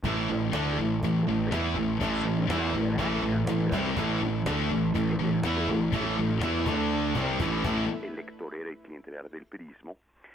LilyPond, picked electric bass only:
\new Staff \with { instrumentName = "Picked electric bass" } { \clef bass \time 4/4 \key a \minor \tempo 4 = 122 a,,8 a,,8 d,8 a,,8 a,,8 a,,8 e,8 a,,8 | a,,8 a,,8 e,8 a,,8 a,,8 a,,8 a,,8 c,8 | a,,8 a,,8 d,8 a,,8 a,,8 a,,8 e,8 a,,8 | a,,8 a,,8 e,8 d,4 c,8 a,,8 a,,8 |
r1 | }